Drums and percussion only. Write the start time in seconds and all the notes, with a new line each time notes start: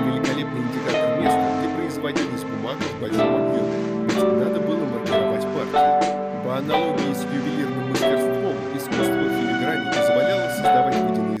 0.24 brush sweep, snare, hi-hat pedal
0.88 snare
1.20 brush sweep
2.16 brush sweep, snare, hi-hat pedal
2.80 snare
3.13 brush sweep
4.09 brush sweep, snare, hi-hat pedal
5.06 brush sweep, snare
6.01 brush sweep, snare, hi-hat pedal
6.97 brush sweep, snare
7.94 brush sweep, snare, hi-hat pedal
8.92 brush sweep, snare
9.92 brush sweep, snare, hi-hat pedal
10.92 brush sweep, snare